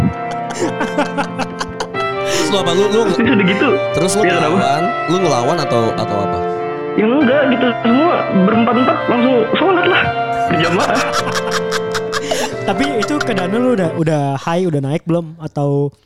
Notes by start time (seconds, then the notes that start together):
Already playing: E3 A#3 C4 E5
0.16 frame drum
0.38 D5, frame drum
0.61 F3 A3 C4 C5, frame drum
1.28 frame drum
1.50 frame drum
1.73 frame drum
1.94 C3 G4 E5, frame drum
2.15 D5
2.37 A#4
2.59 G4 C5, frame drum
2.81 A#4, frame drum
3.03 A4, frame drum
3.25 A#2 G4 A#4, frame drum
3.47 C5
3.68 D5
3.89 C3 G4 D5, frame drum
4.11 F5, frame drum
4.33 E5, frame drum
4.55 D3 F4 F5, frame drum
4.78 E5
5.21 E3 F4 D5, frame drum
5.44 C5, frame drum
5.65 D5, frame drum
5.87 F3 F4 A4, frame drum
6.55 D3, frame drum
6.77 frame drum
6.99 frame drum
7.21 C3 E4 G5, frame drum
7.41 F5
7.86 E4 E5, frame drum
8.08 D5, frame drum
8.30 C5, frame drum
8.51 A#2 D4 F5, frame drum
8.72 E5
8.95 C5
9.17 D3 D4 D5, frame drum
9.40 C5, frame drum
9.52 C4
9.60 A#4, frame drum
9.81 C3 A#3 G5, frame drum
9.85 G5
10.05 F5
10.50 E3 A#3 E5, frame drum
10.72 C5, frame drum
10.93 D5, frame drum
11.16 F3 A3 C5 D5, frame drum
11.23 C5
11.85 C5, frame drum
12.08 frame drum
12.30 D5, frame drum
12.50 C3 G3 C4 E5, frame drum
12.74 F5
12.97 E5
13.16 G3 C4 E5, frame drum
13.63 D5
13.83 F3 A3 C4 D5, frame drum
13.89 C5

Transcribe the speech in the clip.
Terus lu apa? Lu lu terus udah gitu. Terus lu Ya, kenapa? ngelawan, lu ngelawan atau atau apa? ya enggak gitu. Semua berempat empat langsung sholat lah. Berjamaah Tapi itu keadaannya lu udah udah high, udah naik belum atau